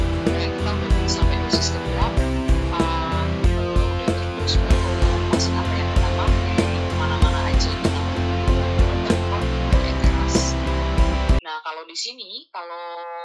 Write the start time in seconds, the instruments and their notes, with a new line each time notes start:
Already playing: picked electric bass E1, steel-string acoustic guitar E3 G3 B3 E4, overdriven electric guitar E3 G3, grand piano E4 G4 B4
0.12 snare
0.26 picked electric bass E1, steel-string acoustic guitar E3 G3 B3 E4, grand piano E4 G4 B4, snare, open hi-hat
0.58 picked electric bass E1, steel-string acoustic guitar E3 G3 B3 E4, open hi-hat
0.90 picked electric bass E1, steel-string acoustic guitar E2 B2 E3 G3 B3 E4, grand piano E4 G4 B4, kick, open hi-hat
1.22 picked electric bass E1, steel-string acoustic guitar E3 G3 B3 E4, kick, open hi-hat
1.53 picked electric bass E1, steel-string acoustic guitar E3 G3 B3 E4, grand piano E4 G4 B4, snare, open hi-hat
1.85 picked electric bass B1, steel-string acoustic guitar E3 G3 B3 E4, open hi-hat
2.02 kick
2.17 picked electric bass C2, steel-string acoustic guitar C3 E3 G3 C4 E4, grand piano E4 G4 C5, kick, open hi-hat
2.48 picked electric bass C2, overdriven electric guitar E3, steel-string acoustic guitar G3 C4 E4, kick, open hi-hat
2.64 snare
2.79 picked electric bass C2, steel-string acoustic guitar E3 G3 C4 E4, grand piano E4 G4 C5, snare, open hi-hat
3.11 picked electric bass E2, steel-string acoustic guitar G3 C4 E4, open hi-hat
3.43 picked electric bass F1, steel-string acoustic guitar F2 C3 F3 A3 C4 F4, grand piano F4 A4 C5, kick, open hi-hat
3.74 picked electric bass F1, steel-string acoustic guitar F3 A3 C4 F4, kick, open hi-hat
4.06 picked electric bass F1, steel-string acoustic guitar F3 A3 C4 F4, grand piano F4 A4 C5, snare, open hi-hat
4.36 picked electric bass F1, steel-string acoustic guitar F3 A3 C4 F4, open hi-hat
4.55 kick
4.68 picked electric bass F1, steel-string acoustic guitar F2 C3 F3 A3 C4 F4, grand piano C4 F4 A4, kick, crash
4.72 grand piano C5
5.01 picked electric bass F1, steel-string acoustic guitar F3 A3 C4 F4, kick, crash
5.16 overdriven electric guitar A3 C4 F4
5.33 picked electric bass F1, steel-string acoustic guitar F3 A3 C4 F4, grand piano C4 F4 A4 C5, snare, tambourine, crash
5.46 overdriven electric guitar A3 C4 F4
5.62 picked electric bass F1, overdriven electric guitar F3, steel-string acoustic guitar C4 F4, crash
5.66 steel-string acoustic guitar F3 A3
5.77 overdriven electric guitar A3 C4 F4
5.96 picked electric bass F1, steel-string acoustic guitar F2 C3 F3 A3 C4 F4, grand piano C4 F4 A4 C5, kick, crash
6.10 overdriven electric guitar A3 C4 F4
6.26 picked electric bass F1, overdriven electric guitar F3, steel-string acoustic guitar A3 C4 F4, grand piano C4 F4 A4 C5, kick, crash
6.31 steel-string acoustic guitar F3
6.43 overdriven electric guitar A3 C4 F4
6.58 picked electric bass F1, steel-string acoustic guitar F3 A3 C4 F4, grand piano C4 F4 A4 D5, snare, tambourine, crash
6.76 overdriven electric guitar A3 C4 F4
6.90 picked electric bass F1, overdriven electric guitar F3, steel-string acoustic guitar A3 C4 F4, crash
6.94 steel-string acoustic guitar F3
7.22 picked electric bass F1, steel-string acoustic guitar F2 C3 F3 A3 C4 F4, grand piano C4 F4 A4 C5, kick, crash
7.53 steel-string acoustic guitar F3 A3 C4 F4, kick, crash
7.68 overdriven electric guitar A3 C4 F4, snare
7.84 picked electric bass F1, steel-string acoustic guitar F3 A3 C4 F4, grand piano C4 F4 A4 C5, snare, tambourine, crash
8.00 overdriven electric guitar A3 C4 F4
8.14 picked electric bass F1, overdriven electric guitar F3, steel-string acoustic guitar C4 F4, crash
8.18 steel-string acoustic guitar F3 A3
8.31 overdriven electric guitar A3 C4 F4
8.47 picked electric bass F1, steel-string acoustic guitar F2 C3 F3 A3 C4 F4, grand piano C4 F4 A4 C5, kick, crash
8.62 overdriven electric guitar A3 C4 F4
8.77 overdriven electric guitar F3, steel-string acoustic guitar A3 C4 F4, grand piano C4 F4 A4 D5, kick, crash
8.81 steel-string acoustic guitar F3
8.93 overdriven electric guitar A3 C4 F4
9.09 picked electric bass F1, steel-string acoustic guitar F3 A3 C4 F4, grand piano C4 F4 A4 C5, snare, tambourine, crash
9.23 overdriven electric guitar A3 C4 F4
9.38 picked electric bass B1, overdriven electric guitar F3 A3, steel-string acoustic guitar C4 F4, crash
9.43 steel-string acoustic guitar F3 A3
9.71 picked electric bass C2, steel-string acoustic guitar C3 E3 G3 C4 E4, grand piano C4 E4 G4 C5, kick, crash
10.02 picked electric bass C2, overdriven electric guitar E3, steel-string acoustic guitar G3 C4 E4, kick, crash
10.19 overdriven electric guitar G3 C4 E4
10.34 picked electric bass C2, overdriven electric guitar C3, steel-string acoustic guitar E3 G3 C4 E4, grand piano C4 E4 G4 C5, snare, tambourine, crash
10.49 overdriven electric guitar G3 C4 E4
10.65 picked electric bass C2, overdriven electric guitar E3, steel-string acoustic guitar G3 C4 E4, crash
10.82 overdriven electric guitar G3 C4 E4
10.96 picked electric bass C2, steel-string acoustic guitar C3 E3 G3 C4 E4, grand piano C4 E4 G4 C5, kick, crash
11.13 overdriven electric guitar G3 C4 E4
11.28 picked electric bass C2, overdriven electric guitar E3, steel-string acoustic guitar G3 C4 E4, grand piano C4 E4 G4 C5, kick, crash